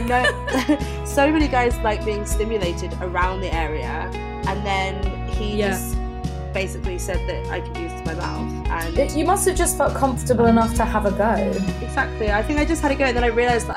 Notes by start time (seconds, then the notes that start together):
Already playing: B1 G#3 B3 E4 B4
0.19 B3, closed hi-hat
0.49 G#4, closed hi-hat
0.79 C#2 E4, snare, closed hi-hat
1.10 B3, closed hi-hat
1.40 A#1 E4 F#4, kick, closed hi-hat
1.71 B1 E4, kick, closed hi-hat
2.01 B3, snare, closed hi-hat
2.31 G#4, kick, closed hi-hat
2.61 C#2 E4, snare, closed hi-hat
2.91 B3, closed hi-hat
3.22 A#1 E4 B4, kick, closed hi-hat
3.52 B1 D#3 F#3 A#3 C#4 F#4 A#4, kick, closed hi-hat
3.82 A#3, snare, closed hi-hat
4.12 F#4 G#4, closed hi-hat
4.43 C#2 C#4, snare, closed hi-hat
4.73 A#3, closed hi-hat
5.03 A#1 C#4 F#4, kick, closed hi-hat
5.33 B1 D#4 F#4, kick, closed hi-hat
5.63 A#3, closed hi-hat
5.93 F#4, kick, closed hi-hat
6.23 C#2 C#4, snare, closed hi-hat
6.54 A#3, closed hi-hat
6.84 A#1 C#4 G#4, kick, closed hi-hat
7.14 B1 A#4, kick, closed hi-hat
7.44 A#3, snare, closed hi-hat
7.74 F#4, closed hi-hat
8.05 C#2 C#4, snare, closed hi-hat
8.21 D#4
8.35 A#3, closed hi-hat
8.65 A#1 C#4 G#4, kick, closed hi-hat
8.80 D#4
8.95 B1 F#4, kick, closed hi-hat
9.25 A#3, closed hi-hat
9.55 F#4, kick, closed hi-hat
9.86 C#2 D#4, snare
10.02 snare
10.16 A#3, high tom
10.31 mid tom
10.46 A#1 C#4 A#4, mid tom
10.61 D#4, floor tom
10.76 B1 B3 B4 D#5, kick, closed hi-hat
11.06 B3, snare, closed hi-hat
11.36 E4 G#4, closed hi-hat
11.52 F#4
11.67 C#2 D#4 F#4, snare, closed hi-hat
11.97 B3, closed hi-hat
12.27 A#1 D#4 F#4, kick, closed hi-hat
12.57 B1, kick, closed hi-hat
12.88 B3, snare, closed hi-hat
13.18 F#4 A#4, kick, closed hi-hat
13.48 C#2 D#4 B4, snare, closed hi-hat